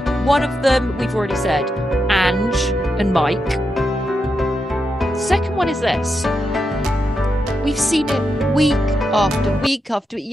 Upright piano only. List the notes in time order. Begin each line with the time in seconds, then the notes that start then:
Already playing: B2 F#3 B3 D4 F#4 D5 E5
0.06 B3 D4 F#4 D5
0.37 B3 D4 F#4 E5
0.69 B3 D4 F#4 D5
0.99 B3 D4 F#4 D5
1.30 B2 G3 D4 F4 B4
1.60 G3 D4 F4 B4
1.91 G3 D4 F4 B4
2.22 G3 D4 F4 B4
2.52 G3 D4 F4 D5
2.84 G3 D4 F4 B4
3.15 G3 D4 F4 C#5
3.45 G3 D4 F4 B4
3.76 C3 G3 C4 E4 C5
4.07 G3 C4 E4 F#4
4.38 G3 C4 E4 C5
4.70 G3 C4 E4 A4
5.00 B2 G#3 B3 E4 B4
5.31 G#3 B3 E4 B4
5.63 G#3 B3 E4 B4
5.93 G#3 B3 E4 B4
6.24 G2 D3 A3 D4 G4 D5
6.54 A3 D4 G4 E5
6.85 A3 D4 G4 A4
7.16 A3 D4 G4 D5
7.47 A3 D4 G4 E5
7.78 A3 D4 G4 D5
8.09 A3 D4 G4 D5
8.40 A3 D4 G4 A4
8.70 G2 D3 A3 D4 G4 D5
9.00 A3 D4 G4 B4
9.31 A3 D4 G4 A4
9.63 A3 D4 G4